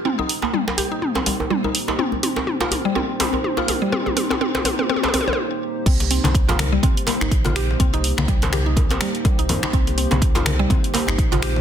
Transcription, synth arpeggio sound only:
X:1
M:4/4
L:1/16
Q:"Swing 16ths" 1/4=124
K:Cm
V:1 name="Synth arpeggio sound"
C E z B, G, z G E z C G, z G, E z E | C z C C z F z G, C z C C z F z G, | C z C C C z C C C z C z4 z | C z C C z F z G, C z B, E z F G z |
C E z B, G, z G E z C G, z G, E z E | C z C C z F z G, C z B, E z F G z |]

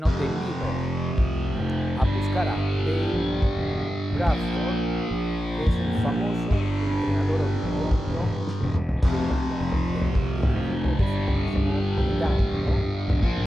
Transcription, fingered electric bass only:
X:1
M:4/4
L:1/16
Q:1/4=107
K:Gdor
V:1 name="Fingered electric bass" clef=bass
F,,,2 z2 F,,,4 C,,3 F,,,3 G,,,2- | G,,,2 G,,,4 B,,,2 z E,,,2 z2 E,,, B,,,2- | B,,,4 B,,,4 F,,3 B,,,3 G,,,2- | G,,,2 G,,,4 B,,,2 z E,,,2 z2 E,,,3 |
F,,,2 z2 F,,,4 C,,3 F,,,3 G,,,2- | G,,,2 G,,,4 B,,,2 z E,,,2 z2 E,,, B,,,2 |]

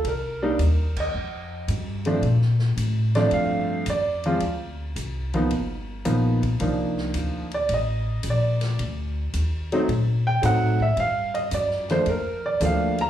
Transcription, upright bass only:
X:1
M:4/4
L:1/8
Q:"Swing" 1/4=110
K:Gm
V:1 name="Upright bass" clef=bass
C,,2 E,,2 F,,2 G,,2 | B,,2 A,,2 G,,2 F,,2 | D,,2 C,,2 G,,,2 ^A,,,2 | C,,2 D,,2 A,,,2 B,,,2 |
D,,2 E,,2 B,,2 A,,2 | G,,2 ^F,,2 =F,,2 D,,2 |]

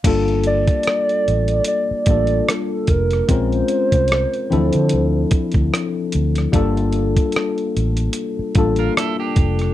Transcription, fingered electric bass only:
X:1
M:4/4
L:1/16
Q:"Swing 16ths" 1/4=74
K:Gdor
V:1 name="Fingered electric bass" clef=bass
G,,,4 z2 A,,,2 z2 A,,,2 z2 F,,,2 | B,,,2 z C,,2 z D,, D, D,,2 z D,, z2 D,,2 | G,,,4 z2 A,,,2 z2 A,,,2 z2 F,,,2 |]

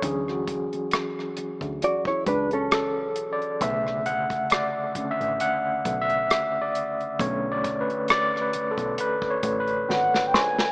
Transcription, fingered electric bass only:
X:1
M:4/4
L:1/16
Q:"Swing 16ths" 1/4=67
K:Bdor
V:1 name="Fingered electric bass" clef=bass
D,,3 z4 D,, z2 C,,4 B,,,2 | B,,,3 z4 A,,, z2 B,,,2 z4 | B,,,3 z4 B,,, z2 A,,,2 G,,,2 ^A,,, z |]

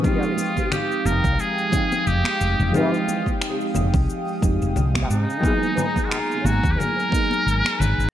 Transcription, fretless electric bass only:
X:1
M:4/4
L:1/16
Q:"Swing 16ths" 1/4=89
K:Fm
V:1 name="Fretless electric bass" clef=bass
z6 F,,, C,, z4 F,,, z F,,, F,,, | z6 F,,, C,, z2 F,,, F,,, C,,2 A,, z | z6 A,,, E,, z4 A,,, z A,,, A,,, |]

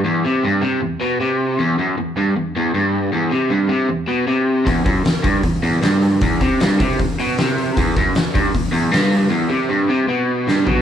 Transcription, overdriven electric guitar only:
X:1
M:4/4
L:1/8
Q:1/4=155
K:Em
V:1 name="Overdriven electric guitar" clef=bass
E,, C, G,, C, E,, B,, C,2 | E,, F,, E,, G,, E,, E,, G,,2 | E,, C, G,, C, E,, B,, C,2 | E,, F,, E,, G,, E,, E,, G,,2 |
E,, C, G,, C, E,, B,, C,2 | E,, F,, E,, G,, E,, E,, G,,2 | E,, C, G,, C, B,,2 G,, B,, |]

